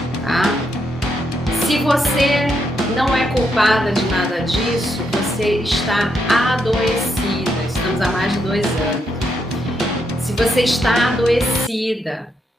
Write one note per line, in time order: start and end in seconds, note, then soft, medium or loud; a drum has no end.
0.00 0.14 E1 medium
0.00 0.12 E2 medium
0.00 0.13 B2 medium
0.14 0.28 E1 medium
0.14 0.28 E2 medium
0.14 0.28 B2 medium
0.14 ride medium
0.29 0.43 E1 medium
0.29 0.42 E2 medium
0.29 0.43 B2 medium
0.43 0.57 F#1 medium
0.43 0.57 F#2 medium
0.43 0.57 C#3 loud
0.43 snare loud
0.43 ride loud
0.59 0.73 E1 medium
0.59 0.73 E2 medium
0.59 0.74 B2 medium
0.73 1.01 E1 medium
0.73 0.97 E2 medium
0.73 0.97 B2 medium
0.73 ride medium
1.02 1.16 E1 medium
1.02 1.17 E2 loud
1.02 1.17 B2 loud
1.02 kick loud
1.02 ride loud
1.19 1.32 E1 medium
1.19 1.32 E2 medium
1.19 1.33 B2 medium
1.32 1.46 E1 medium
1.32 1.47 E2 medium
1.32 1.47 B2 medium
1.32 ride medium
1.47 1.60 A1 medium
1.47 1.61 A2 medium
1.47 1.61 E3 medium
1.47 kick loud
1.61 1.75 E1 medium
1.61 1.75 E2 medium
1.61 1.75 B2 medium
1.61 snare loud
1.61 ride loud
1.75 2.03 E1 medium
1.75 1.99 E2 medium
1.75 1.99 B2 medium
1.91 ride medium
2.05 2.32 C2 loud
2.05 2.34 C3 medium
2.05 2.34 G3 medium
2.05 2.34 C4 medium
2.05 kick loud
2.20 kick loud
2.20 ride loud
2.34 2.48 E1 medium
2.34 2.48 E2 medium
2.34 2.49 B2 medium
2.49 2.63 E1 loud
2.49 2.63 E2 medium
2.49 2.63 B2 medium
2.49 kick loud
2.49 ride medium
2.64 2.77 E1 medium
2.64 2.78 E2 medium
2.64 2.78 B2 medium
2.78 3.05 E1 medium
2.78 3.02 E2 medium
2.78 3.02 B2 medium
2.78 snare loud
2.78 ride loud
3.07 3.21 A1 medium
3.07 3.22 A2 medium
3.07 3.22 E3 loud
3.07 kick loud
3.07 ride medium
3.22 3.36 E1 medium
3.22 3.37 E2 medium
3.22 3.38 B2 medium
3.37 3.50 E1 medium
3.37 3.51 E2 medium
3.37 3.52 B2 medium
3.37 kick loud
3.37 ride loud
3.51 3.65 E1 medium
3.51 3.65 E2 medium
3.51 3.66 B2 medium
3.66 3.79 E1 medium
3.66 3.80 E2 medium
3.66 3.81 B2 medium
3.66 ride medium
3.80 3.94 E1 medium
3.80 3.95 E2 medium
3.80 3.95 B2 medium
3.95 4.09 E1 medium
3.95 4.10 E2 medium
3.95 4.10 B2 medium
3.95 snare loud
3.95 ride medium
4.10 4.24 F#1 medium
4.10 4.24 F#2 medium
4.10 4.25 C#3 medium
4.10 kick loud
4.25 muted fingered electric bass stroke soft
4.25 muted overdriven electric guitar stroke medium
4.25 ride medium
4.39 4.53 E1 medium
4.39 4.55 E2 medium
4.39 4.55 B2 medium
4.54 4.68 E1 medium
4.54 4.69 E2 medium
4.54 4.69 B2 medium
4.54 kick loud
4.54 crash medium
4.68 4.82 E1 medium
4.68 4.85 E2 medium
4.68 4.85 B2 medium
4.83 4.96 E1 medium
4.83 4.99 E2 medium
4.83 4.99 B2 medium
4.83 ride medium
4.98 5.11 E1 medium
4.98 5.13 E2 medium
4.98 5.14 B2 medium
5.12 5.25 F#1 medium
5.12 5.27 F#2 loud
5.12 5.28 C#3 medium
5.12 snare loud
5.12 ride medium
5.26 5.40 E1 medium
5.30 5.43 E2 medium
5.30 5.43 B2 medium
5.41 5.68 E1 medium
5.41 5.66 E2 medium
5.41 5.66 B2 medium
5.41 ride medium
5.72 5.84 E1 medium
5.72 5.86 E2 medium
5.72 5.86 B2 loud
5.72 kick loud
5.72 ride loud
5.84 5.98 E1 medium
5.84 6.01 E2 medium
5.84 6.01 B2 medium
5.99 6.13 E1 medium
5.99 6.16 E2 medium
5.99 6.16 B2 medium
5.99 ride medium
6.15 6.28 A1 loud
6.15 6.29 A2 medium
6.15 6.30 E3 loud
6.15 kick loud
6.29 6.42 E1 medium
6.29 6.44 E2 medium
6.29 6.45 B2 medium
6.29 snare loud
6.29 ride loud
6.43 6.70 E1 medium
6.43 6.69 E2 medium
6.43 6.69 B2 medium
6.58 ride medium
6.73 7.00 C2 medium
6.73 7.02 C3 medium
6.73 7.02 G3 loud
6.73 7.02 C4 medium
6.73 kick loud
6.87 kick loud
6.87 ride loud
7.02 7.16 E1 medium
7.02 7.16 E2 medium
7.02 7.17 B2 medium
7.17 7.31 E1 loud
7.17 7.31 E2 loud
7.17 7.31 B2 loud
7.17 kick loud
7.17 ride medium
7.32 7.46 E1 medium
7.32 7.47 E2 medium
7.32 7.47 B2 medium
7.46 7.74 E1 medium
7.46 7.71 E2 medium
7.46 7.71 B2 medium
7.46 snare loud
7.46 ride loud
7.75 7.89 A1 loud
7.75 7.90 A2 medium
7.75 7.90 E3 medium
7.75 kick loud
7.75 ride medium
7.89 8.03 E1 medium
7.89 8.05 E2 medium
7.89 8.05 B2 medium
8.05 8.18 E1 medium
8.05 8.19 E2 medium
8.05 8.20 B2 medium
8.05 kick medium
8.05 ride loud
8.18 8.32 E1 loud
8.18 8.34 E2 medium
8.18 8.34 B2 medium
8.34 8.47 E1 medium
8.34 8.50 E2 medium
8.34 8.50 B2 medium
8.34 ride medium
8.48 8.62 E1 medium
8.48 8.63 E2 medium
8.48 8.64 B2 medium
8.63 8.77 E1 medium
8.63 8.79 E2 medium
8.63 8.79 B2 medium
8.63 snare loud
8.63 ride loud
8.78 8.92 F#1 medium
8.78 8.93 F#2 medium
8.78 8.93 C#3 loud
8.78 kick loud
8.92 muted fingered electric bass stroke soft
8.92 muted overdriven electric guitar stroke medium
8.92 ride medium
9.06 9.20 E1 medium
9.06 9.22 E2 medium
9.06 9.23 B2 medium
9.21 9.35 E1 medium
9.21 9.36 E2 medium
9.21 9.37 B2 loud
9.21 kick loud
9.21 ride loud
9.36 9.50 E1 medium
9.36 9.52 E2 medium
9.36 9.52 B2 medium
9.51 9.64 E1 medium
9.51 9.67 E2 medium
9.51 9.67 B2 medium
9.51 ride medium
9.65 9.79 E1 medium
9.65 9.81 E2 medium
9.65 9.82 B2 medium
9.80 9.94 F#1 medium
9.80 9.95 F#2 medium
9.80 9.95 C#3 loud
9.80 snare loud
9.80 ride medium
9.94 10.08 E1 medium
9.94 10.09 E2 medium
9.94 10.10 B2 medium
10.09 10.36 E1 medium
10.09 10.33 E2 medium
10.09 10.34 B2 medium
10.09 ride medium
10.38 10.52 E1 medium
10.38 10.53 E2 medium
10.38 10.54 B2 loud
10.38 kick loud
10.38 ride loud
10.54 10.67 E1 medium
10.54 10.69 E2 medium
10.54 10.69 B2 medium
10.67 10.82 E1 medium
10.67 10.84 E2 medium
10.67 ride medium
10.71 10.84 B2 medium
10.82 10.96 A1 medium
10.82 10.97 A2 medium
10.82 10.97 E3 loud
10.82 kick loud
10.96 11.11 E1 medium
10.96 11.11 E2 medium
10.96 11.12 B2 medium
10.96 snare loud
10.96 ride loud
11.12 11.39 E1 medium
11.12 11.36 E2 medium
11.12 11.36 B2 medium
11.26 ride medium
11.41 11.67 C2 medium
11.41 11.67 C3 medium
11.41 11.67 G3 medium
11.41 11.67 C4 loud
11.41 kick loud
11.55 kick loud
11.55 ride loud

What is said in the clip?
tá? Se você não é culpada de nada disso, você está adoecida. Estamos há mais de dois anos. Se você está adoecida,